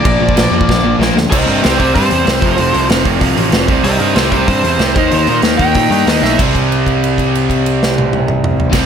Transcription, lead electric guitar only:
0.00 0.95 D5 medium
1.30 1.47 A#4 medium
1.30 1.47 D#5 loud
1.48 1.62 A#4 medium
1.48 1.63 D#5 medium
1.63 1.77 G4 medium
1.63 1.78 C5 medium
1.78 1.93 G4 medium
1.78 1.94 C5 medium
1.95 2.87 C5 medium
3.84 3.98 A#4 medium
3.84 3.98 D#5 loud
3.99 4.14 A#4 medium
3.99 4.15 D#5 loud
4.14 4.30 G4 medium
4.14 4.31 C5 medium
4.31 4.46 G4 medium
4.31 4.46 C5 medium
4.47 5.40 C5 loud
5.58 6.04 G5 loud
6.08 6.22 D#5 medium
6.23 6.38 E5 medium

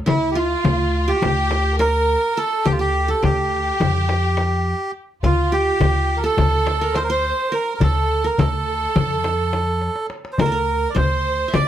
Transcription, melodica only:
0.08 0.30 E4 medium
0.31 0.37 G4 medium
0.38 1.11 F4 medium
1.08 1.76 G4 medium
1.80 2.39 A#4 loud
2.37 2.67 A4 loud
2.66 2.73 G4 loud
2.72 2.79 F4 medium
2.80 3.10 G4 loud
3.10 3.23 A4 medium
3.24 4.91 G4 medium
5.25 5.54 F4 medium
5.53 6.19 G4 loud
6.17 6.24 A#4 medium
6.25 6.98 A4 loud
6.96 7.03 C5 loud
7.04 7.10 A#4 medium
7.11 7.55 C5 loud
7.54 7.74 A#4 medium
7.76 7.82 A#4 medium
7.83 8.27 A4 loud
8.25 8.40 A#4 medium
8.39 10.06 A4 medium
10.33 10.39 C5 medium
10.40 10.91 A#4 loud
10.90 10.96 D5 medium
10.97 11.56 C5 medium
11.55 11.68 D5 loud

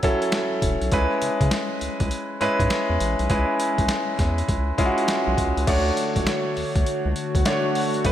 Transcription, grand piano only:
0.00 0.03 F#3 medium
0.00 0.64 F#3 medium
0.00 0.03 C#4 medium
0.00 0.64 C#4 medium
0.00 0.04 E4 medium
0.00 0.64 E4 medium
0.00 0.04 A4 medium
0.04 0.64 A4 loud
0.92 1.75 G#3 medium
0.92 1.75 C#4 medium
0.92 1.76 E4 medium
0.92 1.76 B4 medium
2.41 3.01 G#3 medium
2.41 3.02 C#4 medium
2.41 3.02 E4 medium
2.41 3.02 B4 medium
3.30 4.13 G#3 medium
3.30 4.13 C#4 medium
3.30 4.13 E4 medium
3.30 4.13 B4 medium
4.78 5.39 G#3 medium
4.78 5.39 C#4 medium
4.78 5.39 E4 medium
4.78 4.87 F4 medium
4.86 5.43 F#4 medium
5.67 6.50 A3 medium
5.67 6.51 D4 medium
5.67 6.51 F#4 medium
5.67 6.51 C#5 medium
7.46 7.89 A3 medium
7.46 7.89 D4 medium
7.46 7.89 F#4 medium
7.46 7.89 C#5 medium
8.05 8.12 A3 medium
8.05 8.12 C#4 medium
8.05 8.12 F#4 medium
8.05 8.12 B4 medium

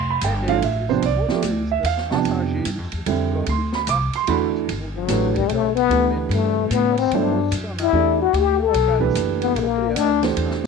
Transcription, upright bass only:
0.00 0.20 F1 medium
0.22 0.61 G1 medium
0.62 1.01 A1 loud
1.03 1.27 C2 medium
1.42 1.82 D2 loud
1.83 2.23 E2 medium
2.24 2.64 F2 medium
2.65 2.78 G2 medium
2.78 2.92 F2 medium
2.93 3.05 E2 medium
3.06 3.45 F2 medium
3.47 3.86 D2 loud
3.87 4.12 C2 loud
4.14 muted upright bass stroke soft
4.28 4.67 E2 medium
4.68 5.08 G1 medium
5.08 5.48 A1 medium
5.49 5.89 B1 medium
5.89 6.29 D2 medium
6.29 6.69 G2 medium
6.70 7.10 A2 medium
7.11 7.51 G2 medium
7.51 7.91 F#2 loud
7.92 8.32 E2 medium
8.33 8.73 D2 loud
8.73 9.13 B1 loud
9.14 9.54 F#1 medium
9.55 9.95 A#1 medium
9.96 10.36 D2 medium
10.37 10.66 E2 medium

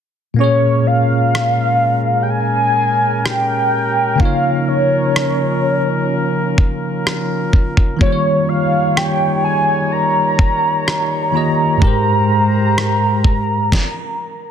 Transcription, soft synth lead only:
0.40 0.88 C#5 loud
0.87 2.24 F5 loud
2.23 2.31 G5 medium
2.30 3.27 G#5 loud
3.25 4.22 G5 loud
4.20 4.70 F5 loud
4.68 6.58 C#5 medium
8.01 8.50 C#5 loud
8.49 8.98 F5 loud
8.97 9.44 G5 medium
9.44 9.94 G#5 loud
9.92 11.34 A#5 loud
11.35 14.51 A#5 loud

